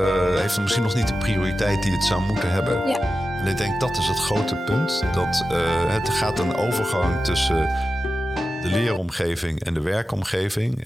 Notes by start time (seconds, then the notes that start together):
Already playing: G1 G2 D4 D#5
0.03 A#4
0.35 F4 F5, snare, closed hi-hat
0.70 F4 A#4
1.01 G1 G2 G5, kick, closed hi-hat
1.68 A#5, closed hi-hat
2.03 F4
2.34 D4 F5, snare, closed hi-hat
2.70 D4 F4 A#4
3.01 F1 F3 G5, kick, closed hi-hat
3.68 A5, closed hi-hat
4.04 G4
4.34 C4 F5, snare, closed hi-hat
4.70 C4 G4 A4
5.01 F1 F3 G5, kick, closed hi-hat
5.67 A5, closed hi-hat
6.04 G4
6.35 C4 F5, snare, closed hi-hat
6.70 C4 G4 A4
7.01 C2 C3 G5, kick, closed hi-hat
7.69 closed hi-hat
8.04 G4
8.36 D#4 A5, snare, closed hi-hat
8.71 D#4 G4 D5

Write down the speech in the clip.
heeft misschien nog niet de prioriteit die het zou moeten hebben. Ja. En ik denk dat is het grote punt. Dat het gaat een overgang tussen de leeromgeving en de werkomgeving.